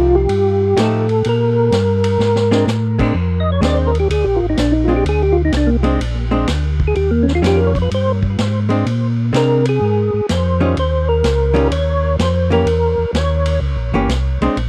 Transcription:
0.00 0.27 C2 medium
0.00 0.26 F3 medium
0.00 0.26 A3 medium
0.00 0.26 D#4 medium
0.00 0.16 F4 medium
0.00 0.26 G4 medium
0.15 0.79 G4 loud
0.29 0.75 G2 medium
0.29 ride medium
0.77 1.23 A2 medium
0.77 1.05 F3 medium
0.77 1.05 A3 medium
0.77 1.05 D#4 medium
0.77 1.06 G4 medium
0.77 1.27 A4 medium
0.77 snare medium
0.77 hi-hat pedal medium
0.77 ride medium
1.09 ride soft
1.25 1.71 A#2 medium
1.25 ride medium
1.29 2.65 A#4 medium
1.72 2.18 G2 medium
1.72 snare medium
1.72 hi-hat pedal medium
1.72 ride medium
2.04 ride medium
2.19 2.65 G#2 medium
2.19 snare soft
2.36 snare soft
2.51 2.66 G#3 medium
2.51 2.65 C4 medium
2.51 2.66 D4 medium
2.51 snare medium
2.67 3.13 A2 medium
2.67 snare medium
2.67 hi-hat pedal medium
2.99 3.13 G#3 medium
2.99 3.13 C4 medium
2.99 3.14 D4 medium
2.99 kick medium
2.99 crash medium
3.14 3.61 F2 medium
3.40 3.51 D#5 medium
3.52 3.61 C#5 medium
3.61 4.08 D#2 loud
3.61 3.90 G#3 medium
3.61 3.90 C4 medium
3.61 3.90 D4 medium
3.61 3.79 D5 medium
3.61 snare medium
3.61 hi-hat pedal soft
3.61 ride medium
3.74 3.91 C5 medium
3.87 3.98 A#4 medium
3.95 ride soft
4.00 4.08 G4 medium
4.10 4.25 D2 medium
4.10 4.26 G#4 medium
4.10 ride medium
4.24 4.41 A#1 soft
4.24 4.40 G4 medium
4.36 4.46 F4 medium
4.41 4.56 G#1 medium
4.50 4.57 D#4 medium
4.57 5.03 A#1 medium
4.57 4.74 D4 medium
4.57 snare medium
4.57 hi-hat pedal medium
4.57 ride medium
4.72 4.88 D#4 medium
4.84 5.03 G#3 soft
4.84 4.94 F4 medium
4.89 5.03 C4 medium
4.89 5.03 D4 medium
4.96 5.04 G4 medium
5.05 5.51 D2 medium
5.05 5.22 G#4 medium
5.05 ride medium
5.23 5.37 G4 medium
5.32 5.42 F4 medium
5.45 5.52 D#4 medium
5.52 5.99 C2 medium
5.52 snare medium
5.52 hi-hat pedal soft
5.52 ride medium
5.57 5.70 D4 medium
5.67 5.77 A#3 medium
5.83 5.98 G#3 medium
5.83 5.98 C4 medium
5.83 5.99 D4 medium
5.83 ride soft
6.00 6.46 A#1 medium
6.00 ride medium
6.31 6.46 G#3 medium
6.31 6.46 C4 medium
6.31 6.46 D4 medium
6.48 6.94 D2 medium
6.48 snare medium
6.48 hi-hat pedal medium
6.48 ride medium
6.80 kick soft
6.87 6.95 G#4 medium
6.95 7.42 D#2 medium
6.95 7.11 G4 medium
6.95 ride medium
7.11 7.26 A#3 medium
7.23 7.33 C#4 medium
7.28 snare soft
7.35 7.43 F4 medium
7.42 7.89 F2 loud
7.42 7.71 D#3 medium
7.42 7.71 G3 medium
7.42 7.71 C#4 medium
7.42 7.72 F4 medium
7.42 snare medium
7.42 hi-hat pedal medium
7.42 ride medium
7.47 7.60 G4 medium
7.57 7.73 A#4 medium
7.67 7.78 C#5 medium
7.75 kick medium
7.75 ride soft
7.82 7.90 B4 medium
7.91 8.37 G2 medium
7.91 8.12 C5 loud
7.91 ride medium
8.23 kick soft
8.39 8.84 G#2 medium
8.39 snare medium
8.39 hi-hat pedal medium
8.39 ride medium
8.69 8.84 G#3 medium
8.69 8.84 C4 medium
8.69 8.85 D4 medium
8.69 ride soft
8.86 9.32 A#2 medium
8.86 ride medium
9.33 9.79 C3 loud
9.33 9.62 G#3 soft
9.33 9.62 C4 medium
9.33 9.62 D4 medium
9.33 9.66 A#4 medium
9.33 snare medium
9.33 hi-hat pedal soft
9.33 ride medium
9.65 10.26 G#4 medium
9.65 ride medium
9.81 10.10 G#2 medium
10.13 10.21 G#2 soft
10.29 10.75 F2 medium
10.29 10.75 C5 medium
10.29 snare medium
10.29 hi-hat pedal medium
10.29 ride medium
10.61 10.75 D#3 medium
10.61 10.75 G3 medium
10.61 10.75 C#4 medium
10.61 10.75 F4 medium
10.77 11.23 D#2 medium
10.77 11.09 C5 medium
10.77 ride medium
11.09 11.68 A#4 medium
11.24 11.70 C#2 medium
11.24 snare medium
11.24 hi-hat pedal soft
11.24 ride medium
11.54 11.69 D#3 medium
11.54 11.69 G3 medium
11.54 11.69 C#4 medium
11.54 11.69 F4 medium
11.54 ride soft
11.71 12.17 D#2 medium
11.71 12.16 C#5 medium
11.71 ride medium
12.19 12.65 F2 medium
12.19 12.51 C5 medium
12.19 snare medium
12.19 hi-hat pedal medium
12.19 ride medium
12.50 12.65 E3 medium
12.50 12.65 A#3 medium
12.50 12.65 C#4 medium
12.50 12.66 G4 medium
12.50 13.11 A#4 medium
12.50 ride soft
12.66 12.96 E2 medium
12.66 ride medium
12.98 13.06 E2 soft
13.13 13.60 D#2 medium
13.13 snare medium
13.13 hi-hat pedal soft
13.13 ride medium
13.17 13.60 C#5 medium
13.46 ride medium
13.61 13.77 C#2 medium
13.76 13.93 A#1 medium
13.92 14.08 G1 medium
13.92 14.08 E3 medium
13.92 14.08 A#3 medium
13.92 14.08 C#4 medium
13.92 14.09 G4 medium
14.08 14.38 C2 medium
14.08 snare medium
14.08 hi-hat pedal medium
14.08 ride medium
14.41 14.49 C2 soft
14.41 14.56 G#3 medium
14.41 14.56 C4 medium
14.41 14.56 D4 medium
14.41 ride soft
14.56 14.69 A#1 medium
14.56 ride medium

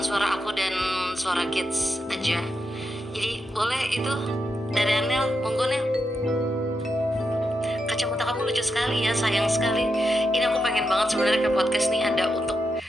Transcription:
0.00 1.31 C4 medium
0.00 1.32 E4 medium
0.00 1.32 G4 medium
0.00 1.33 A4 medium
0.00 1.34 E5 medium
1.33 2.23 C4 medium
1.33 2.24 E4 medium
1.33 2.24 G4 medium
1.38 2.25 A4 medium
1.38 2.26 E5 medium
2.25 3.76 A2 medium
2.25 3.76 B3 medium
2.25 3.77 E4 medium
2.25 3.78 G4 medium
2.29 3.78 A4 medium
2.29 3.79 D5 medium
3.96 4.07 A2 medium
3.96 4.07 B3 medium
3.96 4.07 E4 medium
3.96 4.08 G4 medium
3.96 4.08 A4 medium
3.96 4.08 D5 medium
4.27 4.38 A2 medium
4.27 4.38 B3 medium
4.27 4.38 E4 medium
4.27 4.38 G4 medium
4.27 4.39 A4 medium
4.27 4.39 D5 medium
4.70 6.21 A2 medium
4.70 6.21 C4 medium
4.70 6.22 E4 medium
4.70 6.23 G4 medium
4.74 6.23 C5 medium
4.74 5.22 D5 medium
4.74 6.24 E5 medium
5.21 5.63 C5 medium
5.64 5.95 C5 medium
5.94 6.89 B4 medium
6.22 7.12 A2 medium
6.22 7.13 C4 medium
6.22 7.13 E4 medium
6.22 7.14 G4 medium
6.27 7.15 B4 medium
6.27 7.15 E5 loud
6.85 7.74 E5 loud
7.15 8.66 A2 medium
7.15 8.66 B3 medium
7.15 8.67 E4 medium
7.15 8.67 G4 medium
7.19 8.68 A4 medium
7.19 8.69 D5 medium
7.78 8.30 D5 medium
8.34 8.40 B4 medium
8.40 9.27 A4 medium
8.87 8.97 A2 medium
8.87 8.97 B3 medium
8.87 8.98 E4 medium
8.87 8.98 G4 medium
8.87 8.98 A4 medium
8.87 8.99 D5 loud
9.16 9.27 A2 medium
9.16 9.27 B3 medium
9.16 9.28 E4 medium
9.16 9.28 G4 medium
9.16 9.28 A4 medium
9.16 9.29 D5 loud
9.33 9.89 E5 medium
9.59 11.11 A3 medium
9.59 11.11 C4 medium
9.59 11.12 E4 medium
9.64 11.13 G4 medium
9.64 11.14 C5 loud
9.94 10.56 E5 loud
10.56 10.83 F#5 medium
10.88 11.01 E5 medium
11.12 12.02 A3 medium
11.12 12.03 C4 medium
11.12 12.04 E4 medium
11.17 12.05 G4 medium
11.17 12.05 C5 loud
11.17 11.80 C5 medium
11.79 12.80 E5 loud
12.05 12.80 B3 medium
12.05 12.80 E4 medium
12.05 12.80 G4 medium
12.09 12.80 A4 medium
12.09 12.80 D5 medium

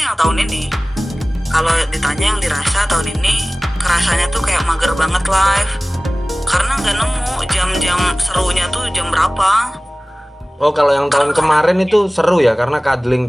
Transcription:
0.24 0.94 G#3 medium
0.24 0.94 A#3 medium
0.24 0.95 D#4 medium
0.24 0.95 G4 loud
0.24 8.00 G5 medium
0.24 8.00 G6 medium
0.24 kick loud
0.24 closed hi-hat medium
0.49 0.68 F1 loud
0.49 open hi-hat loud
0.49 low conga medium
0.62 closed hi-hat medium
0.72 kick loud
0.72 clap loud
0.72 closed hi-hat medium
0.96 1.17 F1 medium
0.96 2.15 G#3 medium
0.96 2.15 A#3 medium
0.96 2.16 D#4 medium
0.96 2.16 G#4 medium
0.96 open hi-hat loud
0.96 low conga medium
1.10 closed hi-hat medium
1.10 high conga medium
1.20 kick loud
1.20 closed hi-hat medium
1.20 high conga medium
1.35 high conga medium
1.45 1.65 F1 medium
1.45 open hi-hat loud
1.59 closed hi-hat medium
1.69 kick loud
1.69 clap loud
1.69 closed hi-hat medium
1.94 2.13 C2 medium
1.94 open hi-hat loud
2.07 closed hi-hat medium
2.07 low conga loud
2.18 2.88 G#3 medium
2.18 2.88 A#3 medium
2.18 2.88 D#4 medium
2.18 2.88 G4 loud
2.18 kick loud
2.18 closed hi-hat soft
2.42 2.62 F1 loud
2.42 open hi-hat loud
2.55 closed hi-hat medium
2.66 kick loud
2.66 clap loud
2.66 closed hi-hat medium
2.90 3.10 F1 medium
2.90 3.86 G#3 medium
2.90 3.86 A#3 medium
2.90 3.86 D#4 medium
2.90 3.86 G#4 medium
2.90 open hi-hat loud
2.90 low conga medium
3.04 closed hi-hat medium
3.15 kick loud
3.15 closed hi-hat soft
3.27 clap soft
3.27 low conga medium
3.39 3.59 F1 medium
3.39 open hi-hat loud
3.52 closed hi-hat medium
3.63 kick loud
3.63 clap loud
3.63 closed hi-hat medium
3.76 high conga medium
3.88 4.07 A#1 medium
3.88 open hi-hat loud
4.00 closed hi-hat medium
4.00 high conga medium
4.11 4.81 G#3 medium
4.11 4.81 A#3 medium
4.11 4.82 C#4 medium
4.11 6.03 G#4 medium
4.11 4.82 G#4 loud
4.11 4.44 C#5 loud
4.11 7.95 A#5 medium
4.11 6.03 C6 medium
4.11 kick loud
4.11 closed hi-hat soft
4.36 4.55 A#1 loud
4.36 open hi-hat loud
4.36 low conga medium
4.49 closed hi-hat medium
4.60 kick loud
4.60 clap loud
4.60 closed hi-hat medium
4.84 5.04 A#1 medium
4.84 6.02 G#3 medium
4.84 6.02 A#3 medium
4.84 6.03 C#4 medium
4.84 6.03 A#4 medium
4.84 5.17 C#5 medium
4.84 open hi-hat loud
4.84 low conga medium
4.97 closed hi-hat medium
4.97 high conga medium
5.08 kick loud
5.08 closed hi-hat soft
5.08 high conga medium
5.21 high conga loud
5.32 5.52 A#1 medium
5.32 open hi-hat loud
5.46 5.77 C5 medium
5.46 closed hi-hat medium
5.56 kick loud
5.56 clap loud
5.56 closed hi-hat soft
5.81 6.00 F2 medium
5.81 open hi-hat loud
5.94 closed hi-hat medium
5.94 low conga medium
6.04 6.75 G3 medium
6.04 6.75 C#4 medium
6.04 6.75 D#4 medium
6.04 6.75 F4 loud
6.04 6.27 C5 medium
6.04 7.97 F5 medium
6.04 7.97 G5 medium
6.04 kick loud
6.04 closed hi-hat soft
6.29 6.49 D#1 loud
6.29 6.51 A#4 medium
6.29 open hi-hat loud
6.42 closed hi-hat medium
6.53 6.97 C5 medium
6.53 kick loud
6.53 clap loud
6.53 closed hi-hat soft
6.77 6.97 D#1 medium
6.77 7.72 G3 medium
6.77 7.72 C#4 medium
6.77 7.72 D#4 medium
6.77 7.73 G4 medium
6.77 open hi-hat loud
6.77 low conga medium
6.91 closed hi-hat medium
7.02 7.90 D#5 medium
7.02 kick loud
7.02 closed hi-hat soft
7.15 clap soft
7.15 low conga medium
7.26 7.46 D#1 loud
7.26 open hi-hat loud
7.39 closed hi-hat medium
7.50 kick loud
7.50 clap loud
7.50 closed hi-hat soft
7.63 high conga medium
7.74 7.94 D#1 loud
7.74 7.85 G3 medium
7.74 7.85 C#4 medium
7.74 7.85 D#4 medium
7.74 7.85 A#4 loud
7.74 open hi-hat loud
7.87 closed hi-hat medium
7.87 high conga medium
7.98 8.13 F1 loud
7.98 8.12 G#3 medium
7.98 8.13 A#3 medium
7.98 8.13 D#4 medium
7.98 8.13 G4 medium
7.98 11.05 D#5 medium
7.98 8.13 F5 medium
7.98 11.05 G5 medium
7.98 11.05 A#5 medium
7.98 kick loud
7.98 snare medium
8.35 9.40 F1 medium
8.35 11.41 G#3 medium
8.35 11.42 A#3 medium
8.35 11.43 D#4 medium
8.35 11.43 G4 medium
8.35 11.42 F5 medium
8.35 kick loud
8.35 crash medium

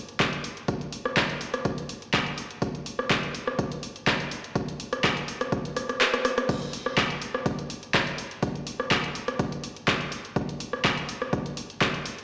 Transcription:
0.09 closed hi-hat soft
0.20 kick loud
0.20 clap loud
0.20 closed hi-hat medium
0.33 closed hi-hat medium
0.44 open hi-hat medium
0.57 closed hi-hat soft
0.68 kick loud
0.68 closed hi-hat medium
0.81 closed hi-hat medium
0.92 open hi-hat loud
1.05 cross-stick medium
1.17 kick loud
1.17 clap loud
1.17 closed hi-hat medium
1.30 closed hi-hat medium
1.41 open hi-hat medium
1.54 cross-stick medium
1.54 closed hi-hat soft
1.65 kick loud
1.65 closed hi-hat medium
1.78 closed hi-hat medium
1.89 open hi-hat loud
2.02 closed hi-hat soft
2.13 kick loud
2.13 clap loud
2.13 closed hi-hat medium
2.26 closed hi-hat medium
2.38 open hi-hat medium
2.51 closed hi-hat soft
2.62 kick loud
2.62 closed hi-hat medium
2.75 closed hi-hat medium
2.86 open hi-hat loud
2.99 cross-stick medium
3.10 kick loud
3.10 clap loud
3.10 closed hi-hat medium
3.23 closed hi-hat medium
3.35 open hi-hat medium
3.47 cross-stick medium
3.59 kick loud
3.59 closed hi-hat medium
3.72 closed hi-hat medium
3.83 open hi-hat loud
3.96 closed hi-hat soft
4.07 kick loud
4.07 clap loud
4.07 closed hi-hat medium
4.20 closed hi-hat medium
4.31 open hi-hat medium
4.44 closed hi-hat soft
4.55 kick loud
4.55 closed hi-hat medium
4.68 closed hi-hat medium
4.80 open hi-hat loud
4.93 cross-stick medium
4.93 closed hi-hat soft
5.04 kick loud
5.04 clap loud
5.04 closed hi-hat medium
5.17 closed hi-hat medium
5.28 open hi-hat medium
5.41 cross-stick medium
5.41 closed hi-hat soft
5.52 kick loud
5.52 closed hi-hat medium
5.65 closed hi-hat medium
5.76 cross-stick medium
5.76 open hi-hat loud
5.89 cross-stick medium
5.89 closed hi-hat soft
6.01 cross-stick medium
6.01 clap loud
6.01 closed hi-hat medium
6.14 cross-stick medium
6.14 closed hi-hat medium
6.25 cross-stick medium
6.25 open hi-hat medium
6.38 cross-stick medium
6.38 closed hi-hat soft
6.49 kick loud
6.49 closed hi-hat medium
6.49 crash medium
6.62 closed hi-hat medium
6.73 open hi-hat loud
6.86 cross-stick medium
6.97 kick loud
6.97 clap loud
6.97 closed hi-hat medium
7.10 closed hi-hat medium
7.22 open hi-hat medium
7.34 cross-stick medium
7.46 kick loud
7.46 closed hi-hat medium
7.59 closed hi-hat medium
7.70 open hi-hat loud
7.83 closed hi-hat soft
7.94 kick loud
7.94 clap loud
7.94 closed hi-hat medium
8.07 closed hi-hat medium
8.18 open hi-hat medium
8.31 closed hi-hat soft
8.43 kick loud
8.43 closed hi-hat medium
8.55 closed hi-hat medium
8.67 open hi-hat loud
8.80 cross-stick medium
8.91 kick loud
8.91 clap loud
8.91 closed hi-hat medium
9.04 closed hi-hat medium
9.15 open hi-hat loud
9.28 cross-stick medium
9.28 closed hi-hat soft
9.39 kick loud
9.39 closed hi-hat medium
9.52 closed hi-hat medium
9.64 open hi-hat loud
9.76 closed hi-hat soft
9.88 kick loud
9.88 clap loud
9.88 closed hi-hat medium
10.01 closed hi-hat medium
10.12 open hi-hat medium
10.25 closed hi-hat soft
10.36 kick loud
10.36 closed hi-hat medium
10.49 closed hi-hat medium
10.60 open hi-hat loud
10.73 cross-stick medium
10.85 kick loud
10.85 clap loud
10.85 closed hi-hat medium
10.97 closed hi-hat medium
11.09 open hi-hat loud
11.22 cross-stick medium
11.33 kick loud
11.33 closed hi-hat medium
11.46 closed hi-hat medium
11.57 open hi-hat loud
11.70 closed hi-hat soft
11.81 kick loud
11.81 clap loud
11.81 closed hi-hat medium
11.94 closed hi-hat medium
12.06 open hi-hat loud
12.18 closed hi-hat soft

